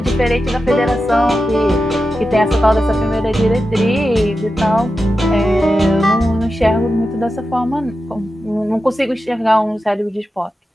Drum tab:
HH |xxxxxxxx|xxxxxxxx|xxxxxxxx|xxxxxxxx|
SD |r-r---r-|-r--r---|r-r---r-|-r--r---|
BD |o--oo--o|o--oo--o|o--oo--o|o--oo--o|

HH |--------|--------|
SD |--------|--------|
BD |--------|--------|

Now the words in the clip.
diferente da federação que, que tem essa tal dessa primeira diretriz e tal. É, eu não, não, enxergo muito dessa forma, não, consigo enxergar um cérebro de Spock.